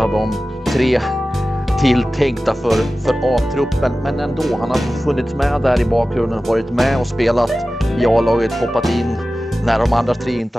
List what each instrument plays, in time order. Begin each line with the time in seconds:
Already playing: fingered electric bass G1, tonewheel organ F3 G3 B3
0.00 tine electric piano F4 A4 B4, clean electric guitar B4
0.32 tine electric piano F4 A4 B4, closed hi-hat
0.66 fingered electric bass D2, clean electric guitar G2 F3 B3 D4, tine electric piano F4 A4 B4, snare, closed hi-hat
0.99 tine electric piano F4 A4 B4, clean electric guitar G4
1.33 fingered electric bass G1, tine electric piano F4 A4 B4, closed hi-hat
1.68 fingered electric bass G1, tine electric piano F4 A4 B4, clean electric guitar G4, kick, closed hi-hat
2.02 clean electric guitar E4, tine electric piano F4 A4 B4
2.36 tine electric piano F4 A4 B4, closed hi-hat
2.70 fingered electric bass G1, clean electric guitar G2 F3 B3 D4, tine electric piano F4 A4 B4, snare, closed hi-hat
3.04 clean electric guitar D4, tine electric piano F4 A4 B4
3.38 clean electric guitar D4, tine electric piano F4 A4 B4, kick, closed hi-hat
3.72 fingered electric bass G1, tonewheel organ F#3 G#3 C4, tine electric piano F4 A4 B4, kick, closed hi-hat
4.05 tonewheel organ F3 G3 B3, tine electric piano F4 A4 B4
4.40 tine electric piano F4 A4 B4, snare, closed hi-hat
4.73 fingered electric bass D2, clean electric guitar G2 F3 B3 D4, tine electric piano F4 A4 B4, snare, closed hi-hat
5.08 tine electric piano F4 A4 B4
5.41 fingered electric bass G1, tine electric piano F4 A4 B4, kick, closed hi-hat
5.76 fingered electric bass G1, tine electric piano F4 A4 B4, kick, closed hi-hat
6.10 tine electric piano F4 A4 B4
6.44 tine electric piano F4 A4 B4, closed hi-hat
6.78 fingered electric bass G1, clean electric guitar G2 F3 B3 D4, tine electric piano F4 A4 B4, snare, closed hi-hat
7.11 tine electric piano F4 A4 B4
7.45 tine electric piano F4 A4 B4, closed hi-hat
7.49 clean electric guitar F5
7.68 clean electric guitar D5
7.80 fingered electric bass A1, clean electric guitar A2 G3 C4 E4 G4, tonewheel organ G3 C4 A4, tine electric piano C4 G4 B4, kick, closed hi-hat
8.00 clean electric guitar F5
8.14 tine electric piano C4 G4 B4
8.19 clean electric guitar D5
8.34 clean electric guitar G4
8.48 tine electric piano C4 G4 B4, clean electric guitar F5, snare, closed hi-hat
8.68 clean electric guitar D5
8.83 fingered electric bass E2, clean electric guitar A2 G3 C4 E4 G4, tine electric piano C4 G4 B4, snare, closed hi-hat
9.18 tine electric piano C4 G4 B4, clean electric guitar G4
9.51 fingered electric bass A1, tine electric piano C4 G4 B4, closed hi-hat
9.85 fingered electric bass A1, tine electric piano C4 G4 B4, kick, closed hi-hat
10.20 tine electric piano C4 G4 B4